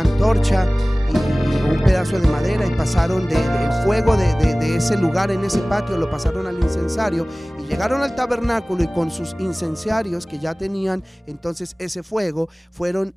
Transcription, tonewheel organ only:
<<
  \new Staff \with { instrumentName = "Tonewheel organ" } { \time 6/8 \key bes \major \tempo 4. = 55 << { f''4. ees''4 c''8 | f''2 r4 | <f bes d' f' aes'>4. <f bes d' aes'>4. | <g c' ees' bes'>2. |
<d f bes f'>4. <f c' ees' a'>4. | <f bes d' a'>2. | } \\ { <bes' d''>4. <a' c''>4. | <a' d''>2 r4 | r2. | r2. |
r2. | r2. | } >> }
  \new Staff \with { instrumentName = "Tonewheel organ" } { \clef bass \time 6/8 \key bes \major <d g bes>8 r4 <ees g a>4. | <d bes c'>8 r4 <d bes c'>8 r4 | r2. | r2. |
r2. | r2. | }
>>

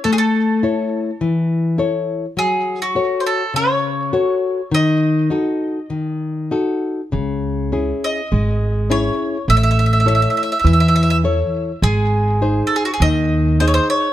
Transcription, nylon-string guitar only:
\new Staff \with { instrumentName = "Nylon-string guitar" } { \time 4/4 \key a \lydian \tempo 4 = 102 a4 <e' a' cis''>4 e4 <e' a' cis''>4 | fis4 <fis' a' cis''>4 cis4 <fis' a' cis''>4 | dis4 <dis' fis' a'>4 dis4 <dis' fis' a'>4 | cis4 <cis' e' gis'>4 gis4 <cis' e' gis'>4 |
a4 <e' a' cis''>4 e4 <e' a' cis''>4 | gis4 <dis' gis' bis'>4 dis4 <dis' gis' dis''>4 | }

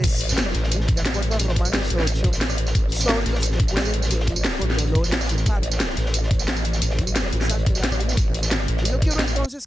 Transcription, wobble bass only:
\new Staff \with { instrumentName = "Wobble bass" } { \clef bass \time 4/4 \key c \major \tempo 4 = 177 a,,4. a,,2~ a,,8 | a,,4. a,,2~ a,,8 | a,,4. a,,2~ a,,8 | a,,4. a,,2~ a,,8 |
a,,4. a,,2~ a,,8 | a,,4. a,,2~ a,,8 | a,,4. a,,2~ a,,8 | }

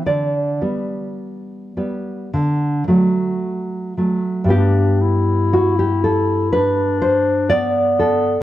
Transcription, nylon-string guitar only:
\new Staff \with { instrumentName = "Nylon-string guitar" } { \time 4/4 \key g \major \tempo 4 = 58 << { d''2. r4 | g'4 fis'16 g'16 a'8 b'8 c''8 d''8 a'8 | } \\ { d8 <g b>4 <g b>8 d8 <fis a>4 <fis a>8 | <g, g b>1 | } >> }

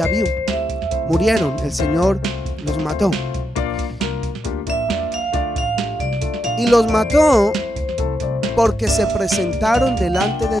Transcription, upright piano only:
\new Staff \with { instrumentName = "Upright piano" } { \time 4/4 \key a \phrygian \tempo 4 = 136 <a c' e' c''>8 r8 <a c' e' g'>8 r8 <a c' e' c''>8 <a c' e' a'>8 <a c' e' c''>8 r8 | <a c' f' c''>8 r8 <a c' f' c''>8 r8 <a c' f' c''>8 <a c' f' c''>8 <a c' f' c''>8 r8 | <bes d' f' d''>8 r8 <bes d' f' bes'>8 r8 <bes d' f' g'>8 <bes d' f' d''>8 <bes d' f' d''>8 r8 | <a d' f' d''>8 r8 <a d' f' g'>8 r8 <a d' f' a'>8 <a d' f' d''>8 <a d' f' d''>8 <a c' e' bes' c''>8~ |
<a c' e' bes' c''>8 r8 <a c' e' c''>8 r8 <a c' e' a'>8 <a c' e' d''>8 <a c' e' c''>8 r8 | <bes d' g' d''>8 r8 <bes d' g' d''>8 r8 <bes d' f' d''>8 r8 <bes d' f' e''>8 <a d' f' d''>8 | }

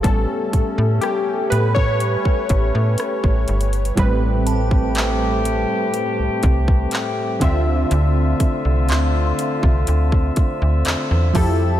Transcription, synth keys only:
\new Staff \with { instrumentName = "Synth keys" } { \time 4/4 \key a \minor \tempo 4 = 61 << { a'4 g'8 b'16 cis''4.~ cis''16 r8 | <a, g c' b'>2.~ <a, g c' b'>8 <d c' f' e''>8~ | <d c' f' e''>2.~ <d c' f' e''>8 <f e' g' a'>8 | } \\ { <g b cis'>4. r2 r8 | r1 | r1 | } >> }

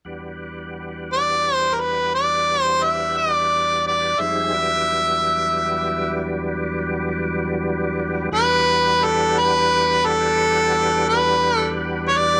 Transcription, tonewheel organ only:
\new Staff \with { instrumentName = "Tonewheel organ" } { \clef bass \time 12/8 \key e \minor \tempo 4. = 58 <e, g b d' fis'>1. | <f, dis g gis c'>8 <e, fis g b d'>1~ <e, fis g b d'>4. | <e, g b d' fis'>1. | }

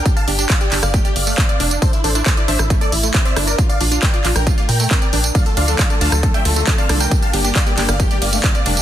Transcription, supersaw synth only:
\new Staff \with { instrumentName = "Supersaw synth" } { \time 4/4 \key g \dorian \tempo 4 = 136 g'16 <f'' a''>16 g'16 g'16 <d'' f''>16 g'16 g'16 <d'' f''>16 g'16 g'16 <d'' f''>4~ <d'' f''>16 r16 | <a' c''>16 e'16 <a' c''>16 e'16 <a' c''>16 e'16 <c'' e''>16 e'16 e'16 <a' d''>16 e'16 e'16 e'16 <c'' e''>16 e'16 <bes' d''>16 | f'16 <d'' f''>16 f'16 f'16 <bes' g''>16 f'16 f'16 <bes' g''>16 f'16 f'16 <bes' g''>4~ <bes' g''>16 r16 | <d'' f''>16 a'16 <d'' f''>16 a'16 <d'' f''>16 a'16 <f'' a''>16 a'16 a'16 <e'' g''>16 a'16 a'16 a'16 <f'' a''>16 a'16 <bes' g''>16 |
g'16 <f'' a''>16 g'16 g'16 <d'' f''>16 g'16 g'16 <d'' f''>16 g'16 g'16 <d'' f''>4~ <d'' f''>16 r16 | }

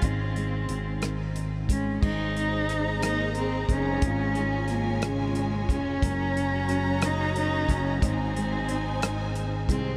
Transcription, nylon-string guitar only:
\new Staff \with { instrumentName = "Nylon-string guitar" } { \time 6/8 \key aes \mixolydian \tempo 4. = 60 <aes, ees'>8 aes4 ees8 ees'8 aes8 | <aes c''>8 ees'8 c''8 bes8 aes'8 ees'8 | <aes, f'>8 aes8 f'8 des8 des'8 aes8 | <ges, des'>8 ges8 des'8 des8 bes8 ges8 |
<aes, ees'>8 aes8 ees'8 ees8 c'8 aes8 | }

